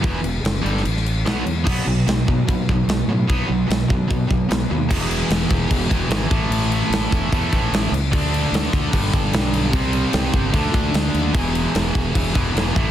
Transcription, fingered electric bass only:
X:1
M:4/4
L:1/8
Q:1/4=149
K:Em
V:1 name="Fingered electric bass" clef=bass
E,,, E,,, F,,, G,,, A,,,2 B,,, E,, | B,,, B,,, B,,, B,, B,, B,,, B,,, A,, | B,,, B,,, B,,, B,, B,, B,,, B,,, ^D,, | E,,,2 E,,, E,,, E,,, E,,, ^G,,, A,,, |
A,,,2 A,,, E,,, E,, A,,, A,,, ^C,, | D,,2 D,, D,, G,,, G,,, B,,,2 | C,,2 C,, G,,, D,, D,, D,, ^D,, | E,,,2 E,,, E,,, E,,, E,,, E,,, A,,, |]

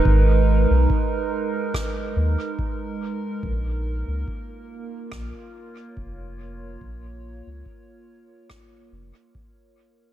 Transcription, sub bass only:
X:1
M:4/4
L:1/16
Q:"Swing 16ths" 1/4=71
K:A#phr
V:1 name="Sub bass" clef=bass
G,,,3 B,,, z6 D,, z4 z | A,,,3 C,, z4 A,,, z3 E,,,4 | A,,,3 C,, z6 E,,, z4 z |]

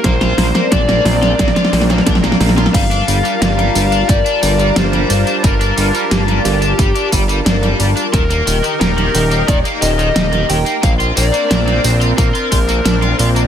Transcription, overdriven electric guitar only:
X:1
M:4/4
L:1/16
Q:1/4=89
K:Gm
V:1 name="Overdriven electric guitar"
B, F B, B, D B, B, F B, F B, B, D B, B, F | G, D G, G, B, G, G, D G, D G, G, B, G, G, D | G, D G, G, B, G, G, D G, D G, G, B, G, G, D | E, B, E, E, G, E, E, B, E, B, E, E, G, E, E, B, |
B, F B, B, D B, B, F B, F F B, D F F B, |]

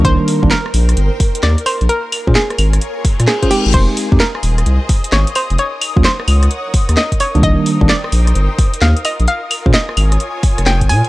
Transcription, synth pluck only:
X:1
M:4/4
L:1/8
Q:"Swing 16ths" 1/4=130
K:Bbdor
V:1 name="Synth pluck"
c z B z3 =d c | B z A z3 A G | c z B z3 d c | d z c z3 e d |
e z =d z3 f e | f z e z3 g a |]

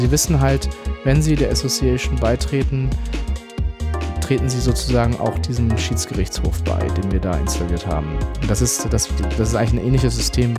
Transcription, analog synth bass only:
X:1
M:4/4
L:1/16
Q:"Swing 16ths" 1/4=136
K:Db
V:1 name="Analog synth bass" clef=bass
D,, z D,,3 D,, z D,, z A,,,4 D,, z2 | D,, z D,,3 D,, z D,, z A,,,4 D,, z2 | E,, z E,,3 E,, z E,, z B,,,4 E,, z2 | =E,, z E,,3 E,, z E,, z =B,,, E,,4 E,, z |
D,, z D,,3 D,, z D,, z A,,,4 D,, z2 | D,, z D,,3 D,, z D,, z A,,,4 D,, z2 |]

